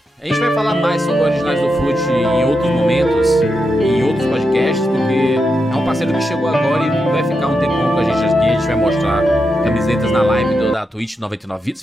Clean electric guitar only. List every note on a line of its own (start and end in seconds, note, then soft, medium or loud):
0.30 3.41 D3 medium
0.69 1.46 F3 soft
1.08 3.84 A3 soft
1.47 2.62 F3 soft
2.25 3.02 E4 medium
2.64 3.49 F3 soft
3.03 5.36 E4 medium
3.42 6.53 A2 medium
3.81 4.57 G3 soft
4.19 4.96 C4 soft
4.58 5.74 G3 soft
4.97 6.61 C4 soft
5.37 6.14 E4 medium
5.75 6.61 G3 soft
6.14 6.95 E4 medium
6.54 9.65 D3 medium
6.92 7.69 F3 medium
7.31 8.09 A3 soft
7.70 8.86 F3 soft
8.10 10.07 A3 medium
8.49 9.26 E4 medium
8.87 9.73 F3 soft
9.26 10.74 E4 medium
9.65 10.74 A2 medium
10.04 10.74 G3 medium
10.44 10.74 C4 soft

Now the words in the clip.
A gente vai falar mais sobre Originais do Foot em outros momentos, em outros podcasts, porque é um parceiro que chegou agora e vai ficar um tempão com a gente aqui. A gente vai mostrar camisetas na live do, da Twitch 99 Vidas.